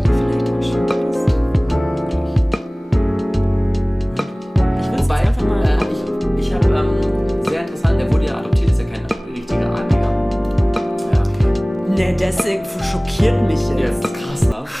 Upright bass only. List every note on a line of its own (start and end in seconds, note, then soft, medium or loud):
0.06 0.77 A#1 loud
1.28 1.64 A#1 medium
1.71 2.06 D2 loud
2.13 2.47 D2 medium
2.93 3.16 F#1 loud
3.34 4.06 F#1 loud
4.56 4.92 E1 medium
4.99 5.34 F1 medium
5.40 5.75 G1 medium
6.22 6.58 F1 medium
6.63 7.34 G1 loud
7.85 8.21 G1 medium
8.68 9.04 A#1 medium
9.50 9.73 A#1 medium
9.91 10.63 G1 loud
11.14 11.50 G1 medium
11.97 12.33 F1 medium
12.80 13.15 F1 medium
13.20 13.92 G1 loud
14.43 14.52 G1 medium